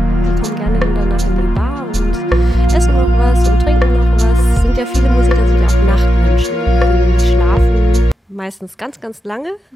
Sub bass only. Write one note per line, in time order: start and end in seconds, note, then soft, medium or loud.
0.00 0.41 D#1 medium
0.66 1.54 D#1 medium
1.94 2.14 D#1 medium
2.31 2.51 A#1 loud
2.54 2.68 A#1 medium
2.69 3.03 A#1 medium
3.07 3.62 A#1 loud
3.67 4.54 A#1 medium
4.56 4.76 F1 loud
4.94 6.41 A#1 medium
6.67 7.54 A#1 medium
7.57 8.12 A#1 medium